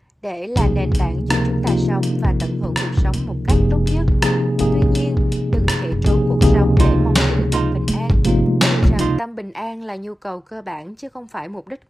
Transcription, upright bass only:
0, 0, Header, 1, 3, 480
1, 0, Start_track
1, 0, Key_signature, -5, "major"
1, 0, Tempo, 731707
1, 367, Time_signature, 4, 2, 24, 8
1, 6028, End_track
2, 0, Start_track
2, 0, Title_t, "Upright bass"
2, 0, Program_c, 0, 32
2, 372, Note_on_c, 0, 37, 83
2, 1210, Note_off_c, 0, 37, 0
2, 1727, Note_on_c, 0, 39, 68
2, 1801, Note_off_c, 0, 39, 0
2, 1957, Note_on_c, 0, 37, 79
2, 2035, Note_off_c, 0, 37, 0
2, 2061, Note_on_c, 0, 37, 61
2, 2259, Note_off_c, 0, 37, 0
2, 2292, Note_on_c, 0, 30, 85
2, 2697, Note_off_c, 0, 30, 0
2, 3015, Note_on_c, 0, 32, 84
2, 3215, Note_off_c, 0, 32, 0
2, 3633, Note_on_c, 0, 30, 82
2, 3712, Note_off_c, 0, 30, 0
2, 3882, Note_on_c, 0, 30, 77
2, 3958, Note_off_c, 0, 30, 0
2, 3972, Note_on_c, 0, 37, 72
2, 4174, Note_off_c, 0, 37, 0
2, 4212, Note_on_c, 0, 37, 106
2, 5143, Note_off_c, 0, 37, 0
2, 5317, Note_on_c, 0, 32, 86
2, 5519, Note_off_c, 0, 32, 0
2, 5796, Note_on_c, 0, 36, 99
2, 5874, Note_off_c, 0, 36, 0
2, 5895, Note_on_c, 0, 37, 75
2, 6028, Note_off_c, 0, 37, 0
2, 6028, End_track
3, 0, Start_track
3, 0, Title_t, "Muted upright bass strokes"
3, 1581, Note_on_c, 9, 29, 38
3, 1646, Note_off_c, 9, 29, 0
3, 3497, Note_on_c, 9, 29, 37
3, 3563, Note_off_c, 9, 29, 0
3, 5176, Note_on_c, 9, 29, 44
3, 5242, Note_off_c, 9, 29, 0
3, 6028, End_track
0, 0, End_of_file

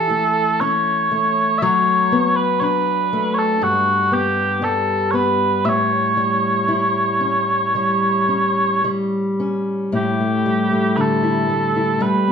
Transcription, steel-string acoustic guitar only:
0, 0, Header, 1, 2, 480
1, 0, Start_track
1, 0, Tempo, 1008403
1, 771, Time_signature, 4, 2, 24, 8
1, 2687, Tempo, 1048951
1, 3647, Tempo, 1098901
1, 4607, Tempo, 1045296
1, 5699, End_track
2, 0, Start_track
2, 0, Title_t, "Steel-string acoustic guitar"
2, 0, Program_c, 0, 25
2, 0, Note_on_c, 0, 52, 67
2, 0, Note_on_c, 0, 67, 58
2, 47, Note_on_c, 0, 57, 55
2, 62, Note_off_c, 0, 67, 0
2, 290, Note_on_c, 0, 61, 53
2, 529, Note_off_c, 0, 57, 0
2, 531, Note_on_c, 0, 57, 52
2, 772, Note_on_c, 0, 54, 78
2, 817, Note_off_c, 0, 52, 0
2, 820, Note_off_c, 0, 61, 0
2, 1010, Note_on_c, 0, 59, 55
2, 1024, Note_off_c, 0, 57, 0
2, 1244, Note_on_c, 0, 62, 57
2, 1489, Note_on_c, 0, 57, 54
2, 1721, Note_on_c, 0, 43, 68
2, 1774, Note_off_c, 0, 54, 0
2, 1775, Note_off_c, 0, 57, 0
2, 1960, Note_off_c, 0, 59, 0
2, 1960, Note_on_c, 0, 59, 55
2, 2199, Note_on_c, 0, 55, 50
2, 2438, Note_off_c, 0, 59, 0
2, 2443, Note_on_c, 0, 59, 51
2, 2684, Note_off_c, 0, 43, 0
2, 2689, Note_on_c, 0, 45, 69
2, 2734, Note_off_c, 0, 59, 0
2, 2901, Note_off_c, 0, 62, 0
2, 2925, Note_off_c, 0, 55, 0
2, 2927, Note_on_c, 0, 55, 47
2, 3162, Note_on_c, 0, 64, 56
2, 3401, Note_on_c, 0, 61, 48
2, 3647, Note_off_c, 0, 55, 0
2, 3649, Note_on_c, 0, 55, 48
2, 3878, Note_off_c, 0, 61, 0
2, 3884, Note_on_c, 0, 61, 45
2, 4126, Note_off_c, 0, 55, 0
2, 4128, Note_on_c, 0, 55, 45
2, 4364, Note_off_c, 0, 61, 0
2, 4369, Note_on_c, 0, 61, 46
2, 4595, Note_off_c, 0, 45, 0
2, 4599, Note_on_c, 0, 45, 58
2, 4601, Note_off_c, 0, 64, 0
2, 4603, Note_on_c, 0, 64, 48
2, 4655, Note_off_c, 0, 61, 0
2, 4727, Note_on_c, 0, 57, 39
2, 4740, Note_off_c, 0, 55, 0
2, 4845, Note_on_c, 0, 55, 42
2, 4961, Note_off_c, 0, 57, 0
2, 4963, Note_on_c, 0, 57, 41
2, 5080, Note_on_c, 0, 50, 51
2, 5193, Note_off_c, 0, 64, 0
2, 5199, Note_on_c, 0, 64, 47
2, 5319, Note_off_c, 0, 57, 0
2, 5320, Note_on_c, 0, 57, 44
2, 5438, Note_off_c, 0, 64, 0
2, 5443, Note_on_c, 0, 64, 48
2, 5552, Note_off_c, 0, 50, 0
2, 5554, Note_off_c, 0, 55, 0
2, 5554, Note_on_c, 0, 55, 62
2, 5555, Note_off_c, 0, 64, 0
2, 5557, Note_on_c, 0, 62, 51
2, 5611, Note_off_c, 0, 45, 0
2, 5677, Note_off_c, 0, 57, 0
2, 5679, Note_on_c, 0, 59, 46
2, 5699, Note_off_c, 0, 55, 0
2, 5699, Note_off_c, 0, 59, 0
2, 5699, Note_off_c, 0, 62, 0
2, 5699, End_track
0, 0, End_of_file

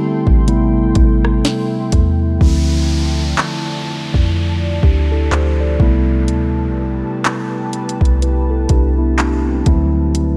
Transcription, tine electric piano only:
0, 0, Header, 1, 2, 480
1, 0, Start_track
1, 0, Tempo, 967742
1, 1194, Time_signature, 4, 2, 24, 8
1, 5139, End_track
2, 0, Start_track
2, 0, Title_t, "Tine electric piano"
2, 0, Program_c, 0, 4
2, 0, Control_c, 0, 64, 127
2, 0, Note_on_c, 0, 50, 85
2, 0, Note_on_c, 0, 55, 82
2, 0, Note_on_c, 0, 57, 81
2, 0, Note_on_c, 0, 59, 60
2, 0, Note_on_c, 0, 60, 78
2, 0, Note_on_c, 0, 64, 95
2, 0, Note_on_c, 0, 67, 92
2, 228, Note_off_c, 0, 55, 0
2, 229, Note_off_c, 0, 57, 0
2, 232, Note_on_c, 0, 48, 93
2, 233, Note_off_c, 0, 50, 0
2, 234, Note_on_c, 0, 55, 86
2, 235, Note_on_c, 0, 57, 90
2, 237, Note_off_c, 0, 60, 0
2, 238, Note_off_c, 0, 67, 0
2, 239, Note_off_c, 0, 59, 0
2, 239, Note_on_c, 0, 59, 87
2, 240, Control_c, 0, 64, 0
2, 241, Note_off_c, 0, 64, 0
2, 241, Note_on_c, 0, 64, 105
2, 335, Control_c, 0, 64, 127
2, 1123, Note_off_c, 0, 48, 0
2, 1125, Note_off_c, 0, 55, 0
2, 1125, Note_off_c, 0, 57, 0
2, 1127, Note_off_c, 0, 59, 0
2, 1128, Note_off_c, 0, 64, 0
2, 1194, Note_on_c, 0, 50, 76
2, 1197, Note_on_c, 0, 53, 69
2, 1200, Note_on_c, 0, 57, 68
2, 1201, Note_on_c, 0, 60, 71
2, 1202, Control_c, 0, 64, 0
2, 1203, Note_on_c, 0, 64, 88
2, 1286, Control_c, 0, 64, 127
2, 2085, Note_off_c, 0, 50, 0
2, 2086, Note_off_c, 0, 53, 0
2, 2087, Note_off_c, 0, 57, 0
2, 2088, Note_off_c, 0, 60, 0
2, 2089, Note_off_c, 0, 64, 0
2, 2399, Note_on_c, 0, 67, 62
2, 2403, Note_on_c, 0, 62, 50
2, 2529, Note_off_c, 0, 67, 0
2, 2531, Note_off_c, 0, 62, 0
2, 2538, Note_on_c, 0, 69, 66
2, 2541, Note_on_c, 0, 64, 57
2, 2632, Note_off_c, 0, 69, 0
2, 2633, Note_off_c, 0, 64, 0
2, 2639, Note_on_c, 0, 72, 64
2, 2641, Note_on_c, 0, 67, 55
2, 2769, Note_off_c, 0, 72, 0
2, 2770, Note_off_c, 0, 67, 0
2, 2780, Note_on_c, 0, 74, 57
2, 2782, Note_on_c, 0, 69, 49
2, 2875, Note_on_c, 0, 47, 68
2, 2877, Note_on_c, 0, 55, 84
2, 2879, Note_on_c, 0, 57, 78
2, 2880, Control_c, 0, 64, 0
2, 2882, Note_on_c, 0, 59, 83
2, 2884, Note_on_c, 0, 64, 99
2, 2907, Note_on_c, 0, 48, 83
2, 2912, Note_off_c, 0, 47, 0
2, 2979, Control_c, 0, 64, 127
2, 3005, Note_off_c, 0, 74, 0
2, 3006, Note_off_c, 0, 69, 0
2, 3766, Note_off_c, 0, 55, 0
2, 3767, Note_off_c, 0, 57, 0
2, 3769, Note_off_c, 0, 59, 0
2, 3770, Note_off_c, 0, 64, 0
2, 3781, Note_off_c, 0, 48, 0
2, 4078, Note_on_c, 0, 71, 60
2, 4082, Note_on_c, 0, 64, 53
2, 4209, Note_off_c, 0, 71, 0
2, 4211, Note_off_c, 0, 64, 0
2, 4216, Note_on_c, 0, 69, 63
2, 4220, Note_on_c, 0, 64, 55
2, 4311, Note_off_c, 0, 69, 0
2, 4313, Note_off_c, 0, 64, 0
2, 4318, Note_on_c, 0, 67, 66
2, 4321, Note_on_c, 0, 62, 60
2, 4448, Note_off_c, 0, 67, 0
2, 4450, Note_off_c, 0, 62, 0
2, 4456, Note_on_c, 0, 64, 73
2, 4460, Note_on_c, 0, 59, 59
2, 4551, Note_off_c, 0, 64, 0
2, 4553, Note_off_c, 0, 59, 0
2, 4558, Note_on_c, 0, 62, 68
2, 4561, Note_on_c, 0, 57, 55
2, 4689, Note_off_c, 0, 62, 0
2, 4690, Note_off_c, 0, 57, 0
2, 4697, Note_on_c, 0, 60, 57
2, 4701, Note_on_c, 0, 55, 47
2, 4793, Note_on_c, 0, 50, 82
2, 4794, Note_off_c, 0, 60, 0
2, 4795, Note_on_c, 0, 54, 78
2, 4797, Note_on_c, 0, 57, 82
2, 4800, Control_c, 0, 64, 0
2, 4800, Note_on_c, 0, 60, 79
2, 4802, Note_on_c, 0, 64, 99
2, 4896, Control_c, 0, 64, 127
2, 4925, Note_off_c, 0, 55, 0
2, 5139, Note_off_c, 0, 50, 0
2, 5139, Note_off_c, 0, 54, 0
2, 5139, Note_off_c, 0, 57, 0
2, 5139, Note_off_c, 0, 60, 0
2, 5139, Note_off_c, 0, 64, 0
2, 5139, End_track
0, 0, End_of_file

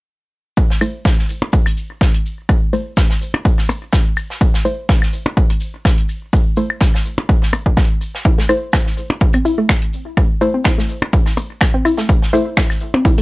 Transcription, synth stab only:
0, 0, Header, 1, 2, 480
1, 0, Start_track
1, 0, Key_signature, 0, "minor"
1, 0, Tempo, 480000
1, 571, Time_signature, 4, 2, 24, 8
1, 13218, End_track
2, 0, Start_track
2, 0, Title_t, "Synth stab"
2, 0, Program_c, 0, 62
2, 811, Note_on_c, 0, 57, 77
2, 812, Note_on_c, 0, 64, 70
2, 812, Note_on_c, 0, 72, 87
2, 884, Note_off_c, 0, 57, 0
2, 884, Note_off_c, 0, 64, 0
2, 884, Note_off_c, 0, 72, 0
2, 2731, Note_on_c, 0, 57, 78
2, 2731, Note_on_c, 0, 64, 71
2, 2731, Note_on_c, 0, 72, 86
2, 2804, Note_off_c, 0, 57, 0
2, 2804, Note_off_c, 0, 64, 0
2, 2804, Note_off_c, 0, 72, 0
2, 4651, Note_on_c, 0, 57, 76
2, 4651, Note_on_c, 0, 64, 73
2, 4651, Note_on_c, 0, 72, 85
2, 4724, Note_off_c, 0, 57, 0
2, 4724, Note_off_c, 0, 64, 0
2, 4724, Note_off_c, 0, 72, 0
2, 6571, Note_on_c, 0, 57, 79
2, 6571, Note_on_c, 0, 64, 72
2, 6571, Note_on_c, 0, 72, 85
2, 6644, Note_off_c, 0, 57, 0
2, 6644, Note_off_c, 0, 64, 0
2, 6644, Note_off_c, 0, 72, 0
2, 8491, Note_on_c, 0, 57, 77
2, 8491, Note_on_c, 0, 64, 73
2, 8491, Note_on_c, 0, 72, 86
2, 8564, Note_off_c, 0, 57, 0
2, 8564, Note_off_c, 0, 64, 0
2, 8564, Note_off_c, 0, 72, 0
2, 10411, Note_on_c, 0, 64, 73
2, 10412, Note_on_c, 0, 57, 79
2, 10412, Note_on_c, 0, 72, 86
2, 10484, Note_off_c, 0, 57, 0
2, 10484, Note_off_c, 0, 64, 0
2, 10484, Note_off_c, 0, 72, 0
2, 12331, Note_on_c, 0, 57, 80
2, 12331, Note_on_c, 0, 64, 74
2, 12331, Note_on_c, 0, 72, 87
2, 12404, Note_off_c, 0, 57, 0
2, 12404, Note_off_c, 0, 64, 0
2, 12404, Note_off_c, 0, 72, 0
2, 13218, End_track
0, 0, End_of_file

